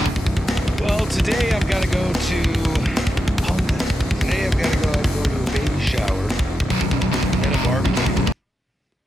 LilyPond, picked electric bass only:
\new Staff \with { instrumentName = "Picked electric bass" } { \clef bass \time 4/4 \key b \phrygian \tempo 4 = 144 b,,,16 b,,,16 b,,,16 b,,,16 c,,16 b,,,16 b,,,16 b,,,16 eis,,16 b,,,8 b,,,16 b,,,16 b,,,16 b,,,16 b,,,16 | c,,16 b,,,16 b,,,8 d,,8. b,,,16 g,,16 b,,,16 b,,,16 b,,,16 c,,16 b,,,16 b,,,16 b,,,16 | b,,,16 b,,,16 b,,,16 b,,,16 c,,16 b,,,16 b,,,16 b,,,16 eis,,16 b,,,8 b,,,16 b,,,16 b,,,16 b,,,16 b,,,16 | fis,,8 b,,,8 c,,16 b,,,16 fis,,8 b,,,16 c,,16 fis,,8 eis,,16 e,,8 b,,,16 |
b,,,16 b,,,16 b,,,16 b,,,16 c,,16 b,,,16 b,,,16 b,,,16 eis,,16 b,,,8 b,,,16 b,,,16 b,,,16 b,,,16 b,,,16 | }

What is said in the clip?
Well, today I've got to go to Oh, that's right. Today I've got to go. I'm going to a baby shower and then a barbecue.